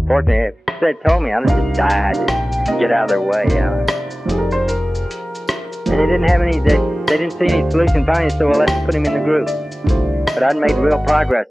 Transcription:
Already playing: fingered electric bass D#2
0.27 kick, closed hi-hat
0.68 cross-stick
1.07 kick, closed hi-hat
1.44 fingered electric bass C2, upright piano C3 G3 D4, kick, shaker
1.48 upright piano D#4 F4 A#4 F5
1.75 shaker
1.90 closed hi-hat, shaker
2.10 upright piano C3 G3 D4 D#4
2.14 upright piano F4 A#4, shaker
2.28 fingered electric bass A#1, upright piano G5, cross-stick, tambourine, shaker
2.52 shaker
2.66 upright piano C3 G3 C4 D#5, closed hi-hat, shaker
2.70 upright piano D#4 F4 A#4
3.08 upright piano D5, shaker
3.33 shaker
3.44 fingered electric bass A#1, upright piano C3 G3 D4 D#4, kick
3.49 upright piano F4 C5, closed hi-hat, shaker
3.88 upright piano D5, cross-stick, tambourine, shaker
4.11 shaker
4.25 fingered electric bass F1, upright piano F3 D#4 G4, closed hi-hat, shaker
4.30 upright piano G#4 A4
4.38 upright piano A#4
4.51 upright piano C5, shaker
4.68 upright piano A#4, shaker
4.95 shaker
5.11 closed hi-hat, shaker
5.35 shaker
5.48 cross-stick, tambourine, shaker
5.73 shaker
5.86 fingered electric bass F1, upright piano F3 D#4 G4, closed hi-hat, shaker
5.91 upright piano G#4 A4
5.98 upright piano A#4
6.28 fingered electric bass C2, kick, shaker
6.52 shaker
6.67 upright piano F3 D#4 G4, kick, closed hi-hat, shaker
6.71 upright piano G#4 C5
7.07 cross-stick, tambourine, shaker
7.30 shaker
7.45 fingered electric bass D2, upright piano D3 A3 D4 F4, closed hi-hat, shaker
7.50 upright piano G4 C5
7.71 shaker
7.87 upright piano F5, kick, shaker
8.14 shaker
8.30 closed hi-hat, shaker
8.48 upright piano D3 A3 E4 F4
8.53 upright piano G4 C5, shaker
8.67 fingered electric bass D2, upright piano G5, cross-stick, tambourine, shaker
8.92 shaker
9.05 upright piano D3 A3 E5, closed hi-hat, shaker
9.10 upright piano E4 F4 G4 D5
9.46 upright piano D5, shaker
9.72 shaker
9.84 fingered electric bass C2, upright piano D3 A3 E4 F4, kick
9.89 upright piano G4 C5, closed hi-hat, shaker
10.27 upright piano D#5, cross-stick, tambourine, shaker
10.50 shaker
10.64 upright piano G#3 F#4 A#4
10.68 fingered electric bass G#1, upright piano B4 C5, closed hi-hat, shaker
10.76 upright piano C#5
10.91 upright piano F#5, shaker
11.08 upright piano F#5, shaker

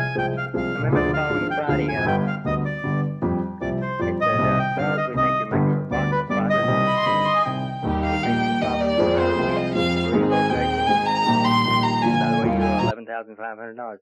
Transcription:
0.00 bandoneon G#5
0.15 grand piano C2 C3 F3 G#3 C4 G#4, double bass C2, bandoneon G5
0.37 bandoneon F5
0.54 grand piano C2 C3 F3 G#3 C4 G#4, double bass C2, bandoneon F5
0.73 double bass C2
0.78 grand piano B1
0.82 grand piano C2
0.87 grand piano C#2
0.92 grand piano D2 D3 F3 G#3 D4 G#4, double bass D2, bandoneon D5
1.14 bandoneon F5
1.30 grand piano G#1 G#2 F3 G#3 D4 G#4, double bass G#1
1.51 bandoneon G5
1.68 grand piano D2 D3 F3 G#3 D4 G#4, double bass D2, bandoneon F5
1.87 double bass F1, bandoneon G#5
1.92 grand piano E2
1.96 grand piano F2
2.01 grand piano F#2
2.05 grand piano G1 G2 D3 G3 B3 G4, double bass G1, bandoneon G5
2.27 bandoneon F5
2.44 grand piano D2 D3 G3 B3 G4, double bass D2, bandoneon D#5
2.65 bandoneon D5
2.83 double bass G1, grand piano G1 G2 D3 G3 B3 G4
3.22 double bass F2, grand piano F2 F3 G3 C4 G4
3.61 double bass C2, grand piano C2 C3 F3 G3 C4 G4, bandoneon D5
3.82 bandoneon C5
3.99 double bass F2, grand piano F2 F3 G3 C4 G4, bandoneon D5
4.19 double bass A#1, bandoneon D#5
4.24 grand piano A1
4.28 grand piano A#1
4.33 grand piano B1
4.38 double bass C2, grand piano C2 C3 D#3 G3 C4 G4
4.59 bandoneon G5
4.76 grand piano G1 G2 D#3 G3 C4 G4, double bass G1, bandoneon F5
4.97 bandoneon D#5
5.14 double bass C2, grand piano C2 C3 D#3 G3 C4 G4, bandoneon D#5
5.52 double bass G1, grand piano G1 G2 D3 G3 B3 G4
5.90 double bass D2, grand piano D2 D3 G3 B3 G4, bandoneon D5
6.12 bandoneon B4
6.28 double bass G1, grand piano G1 G2 D3 G3 B3 G4, bandoneon D5
6.50 grand piano A1, bandoneon D#5
6.58 grand piano A#1
6.63 grand piano B1
6.67 grand piano C2 C3 D#3 G3 C4 G4
6.86 violin B5
6.97 violin C6
7.06 grand piano G1 G2 D#3 G3 C4 G4, violin B5
7.25 violin C6
7.36 violin G#5
7.45 grand piano C2 C3 D#3 G3 C4 G4, violin G5
7.82 double bass D#2, grand piano D#2 D#3 G3 A#3 G4, string section A#3 D#4 G4
8.03 violin F5
8.22 double bass A#1, grand piano A#1 A#2 D#3 G3 A#3 G4, string section A#3 D#4 G4, violin G5
8.60 double bass D#2, grand piano D#2 D#3 G3 A#3, string section A#3 D#4 G4, violin D#5
8.64 grand piano G4
8.80 violin D5
8.98 double bass F2, grand piano F2 F3 G#3 C4, string section C4 F4 G#4
9.02 grand piano G#4
9.19 violin C5
9.36 double bass C2, grand piano C2 C3 F3 G#3 C4, string section C4 F4 G#4
9.40 grand piano G#4
9.56 violin D#5
9.74 double bass F2, grand piano F2 F3 G#3 C4 G#4, string section C4 F4 G#4, violin F5
10.11 double bass G#1, grand piano G#1 G#2 D#3 G#3 C4, string section C4 D#4 G#4
10.15 grand piano G#4
10.32 violin G#5
10.49 grand piano D#1 D#2 D#3 G#3 C4 G#4, double bass D#2, string section C4 D#4 G#4, violin G5
10.86 grand piano G#1 G#2 D#3 G#3 C4 G#4, double bass G#1, string section C4 D#4 G#4, violin G#5
11.06 violin A#5
11.25 grand piano A#1 A#2 D#3 G3 A#3 G4, double bass A#1, string section A#3 D#4 G4
11.44 violin C6
11.64 grand piano A#1 A#2 D#3 G3 A#3 G4, double bass A#1, string section A#3 D#4 G4
11.82 violin A#5
12.02 grand piano A#1 A#2 D3 F3 A#3, double bass A#1, string section A#3 D4 F4, violin G#5
12.06 grand piano F4
12.41 double bass D#2, grand piano D#2 D#3 G3 A#3 F4, string section G3 D#4 F4
12.61 violin G#5
12.79 grand piano A#1 A#2 D#3 G3 A#3, double bass A#1, string section G3 D#4 F4, violin A#5
12.83 grand piano F4

